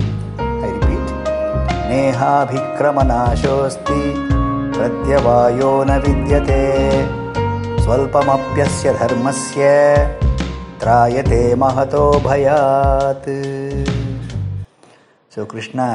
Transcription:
Already playing: G#1 F#3 G#3 C4 F4 G#4
0.39 C2 A#3 A#4
0.82 C#2 F3 G3 G#3 C4 D#4 C5, kick, closed hi-hat
1.25 D#4 D#5, closed hi-hat
1.54 C2
1.68 G#1 F4 F5, finger snap, snare, closed hi-hat
2.13 closed hi-hat
2.41 closed hi-hat
2.56 D#4 D#5, closed hi-hat
3.00 kick, closed hi-hat
3.26 D#2, kick, snare, closed hi-hat
3.42 finger snap, snare, closed hi-hat
3.86 C#2 C#4 C#5, closed hi-hat
4.16 closed hi-hat
4.30 A#1 C#3 G#3 C5, kick, closed hi-hat
4.72 A#3 A#4, closed hi-hat
5.02 C#2
5.17 A#1 G#3 G#4, finger snap, snare, closed hi-hat
5.61 C4, closed hi-hat
5.87 C#4, kick, closed hi-hat
6.04 D#2 F3 G3 C#4 D#4, kick, closed hi-hat
6.30 F4, kick
6.48 G4, kick, closed hi-hat
6.75 C#2 A#4, snare, closed hi-hat
6.91 A#1, finger snap, snare, closed hi-hat
7.35 G1 A#3 A#4, closed hi-hat
7.64 closed hi-hat
7.78 G#1, kick, closed hi-hat
8.21 C4 C5, closed hi-hat
8.49 G1
8.65 F1, finger snap, snare, closed hi-hat
9.09 G3 A#3 C4 C5, closed hi-hat
9.36 closed hi-hat
9.53 closed hi-hat
9.96 kick, closed hi-hat
10.22 C2, kick, snare, closed hi-hat
10.38 finger snap, snare, closed hi-hat
10.82 A#1, closed hi-hat
11.11 closed hi-hat
11.25 G#1 G3 A#3 C4, kick, closed hi-hat
11.69 closed hi-hat
11.96 C2, closed hi-hat
12.12 G#1, finger snap, snare, closed hi-hat
12.57 closed hi-hat
12.84 kick
13.00 closed hi-hat
13.43 closed hi-hat
13.71 C2, closed hi-hat
13.86 A#1, finger snap, snare, closed hi-hat
14.30 G1, closed hi-hat

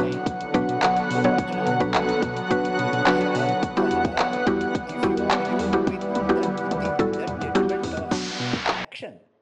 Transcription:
Already playing: D3 F#3 B3 F#5
0.00 B2 F#3 B3 D4 F#4 B4
0.12 closed hi-hat
0.26 B1, kick, closed hi-hat
0.41 closed hi-hat
0.54 B2 F#3 B3 D4 F#4 B4, kick, closed hi-hat
0.68 B2, closed hi-hat
0.82 B1, clap, closed hi-hat
0.96 closed hi-hat
1.10 B2, open hi-hat
1.24 F#3 B3 D4 F#4 C#5, closed hi-hat
1.38 B1, kick, closed hi-hat
1.52 closed hi-hat
1.67 B2, closed hi-hat
1.80 F#3 B3 D4 F#4 B4, kick, closed hi-hat
1.94 B1, clap, closed hi-hat
2.09 closed hi-hat
2.22 B2, kick, closed hi-hat
2.36 closed hi-hat
2.51 B1 F#3 B3 D4 F#4 B4, kick, closed hi-hat
2.65 closed hi-hat
2.79 B2, closed hi-hat
2.93 B2, closed hi-hat
3.07 B1 F#3 B3 D4 F#4 B4, clap, closed hi-hat
3.21 closed hi-hat
3.35 B2, open hi-hat
3.49 closed hi-hat
3.63 E1 E3 G3, kick, closed hi-hat
3.77 G3 B3 E4 F#4 G4, closed hi-hat
3.91 E2, closed hi-hat
4.05 kick, closed hi-hat
4.19 E1, clap, closed hi-hat
4.33 closed hi-hat
4.47 E2 G3 B3 E4 F#4 G4, kick, closed hi-hat
4.61 closed hi-hat
4.75 E1, kick, closed hi-hat
4.89 closed hi-hat
5.03 E2 G3 B3 E4 F#4 G4, kick, closed hi-hat
5.17 E2, closed hi-hat
5.31 E1, clap, closed hi-hat
5.45 closed hi-hat
5.59 E2, open hi-hat
5.73 G3 B3 E4 F#4 G4, closed hi-hat
5.87 E1, kick, closed hi-hat, high tom
6.01 closed hi-hat
6.15 E2, closed hi-hat, high tom
6.29 G3 B3 E4 F#4 G4, closed hi-hat, high tom
6.43 E1, closed hi-hat, mid tom
6.57 closed hi-hat
6.71 E2, closed hi-hat, mid tom
6.85 closed hi-hat, mid tom
6.99 E1 G3 B3 E4 F#4 A4, kick, closed hi-hat, mid tom
7.13 closed hi-hat
7.27 E2, closed hi-hat, mid tom
7.41 E2, closed hi-hat, mid tom
7.55 E1 G3 B3 E4 F#4 G4, closed hi-hat, floor tom
7.69 closed hi-hat
7.83 E2, floor tom, open hi-hat
7.97 closed hi-hat, floor tom
8.11 B1 F#3 B3 D4 F#4, kick, crash, downlifter
8.39 B2
8.53 kick
8.67 B1, clap

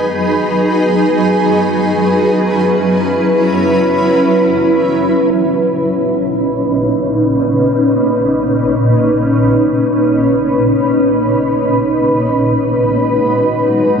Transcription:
Already playing: F#3 D#4 G#4 B4
1.80 C#4 E4 B4
5.31 A#2 C#4 D#4 B4
12.31 G#3 D#4 F#4

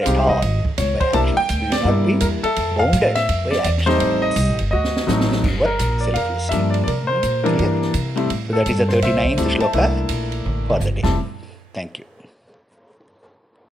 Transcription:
Already playing: C5 F5
0.05 C2 G#3 C4 D#4 G4, kick, hi-hat pedal, ride
0.29 D#5, kick
0.42 G#1, kick, ride
0.64 muted upright bass stroke, kick
0.78 C#2 C#5, kick, snare, hi-hat pedal, ride
1.00 C5, muted upright bass stroke, kick, ride
1.13 C2 G3 A#3 D4 E4 E5 A5, kick, ride
1.36 G5, muted upright bass stroke
1.49 D2, kick, hi-hat pedal, ride
1.72 D5, snare, ride
1.85 G2 G3 A#3 D4 E4
2.21 E2 A#4, kick, hi-hat pedal, ride
2.43 A4 E5, muted upright bass stroke, ride
2.56 F2, kick, ride
2.79 F5
2.93 A2, kick, hi-hat pedal, ride
3.15 E5, snare, ride
3.29 F2, kick, ride
3.51 D5, snare
3.64 E2 D5, kick, hi-hat pedal, ride
3.78 snare
3.86 G3 A3 C4 D#4 G4 C5, snare, ride
4.00 A1, kick, ride
4.22 D#5
4.36 C2, kick, hi-hat pedal, ride
4.49 A1
4.59 G1, ride
4.71 D2 F#4 D#5
4.84 snare
4.96 snare
5.07 A1 F#3 A3 C4 D#4, snare, hi-hat pedal
5.20 snare
5.32 snare
5.44 G1, kick, crash
5.66 A#4
5.79 A#1, kick, hi-hat pedal, ride
6.01 D5
6.14 F2 A#4 F5, kick, ride
6.49 G2 F3 G3 A#3 D4 E5, kick, hi-hat pedal, ride
6.70 D5, ride
6.84 C3 D5, kick, ride
6.88 A#4
7.07 C5
7.23 A#2, kick, hi-hat pedal, ride
7.44 E3 G3 A#3 D4 E4 A#4, ride
7.59 G2, kick, ride
7.82 snare
7.94 C3, kick, hi-hat pedal, ride
8.16 G3 A3 C4 E4, ride
8.30 A2, kick, ride
8.53 A4
8.66 G2, kick, hi-hat pedal, ride
8.89 C5, snare
9.02 C2 C5 E5, kick, snare, ride
9.25 kick
9.37 D2 G3 A3 C4 E4, kick, hi-hat pedal, ride
9.60 E5 A5, muted upright bass stroke, ride
9.73 C2 A3 A#3 D4 E4, kick, ride
10.09 A#1, kick, hi-hat pedal, ride
10.32 ride
10.45 A1, mid tom
10.70 mid tom
10.80 G1, floor tom, hi-hat pedal
11.03 F1 G3 A3 C4 E4 A5, kick, snare, crash

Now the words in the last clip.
at all by actions. We will not be bounded by actions if we work selflessly. Hmm? Clear? So that is the 39th shloka for the day. Thank you.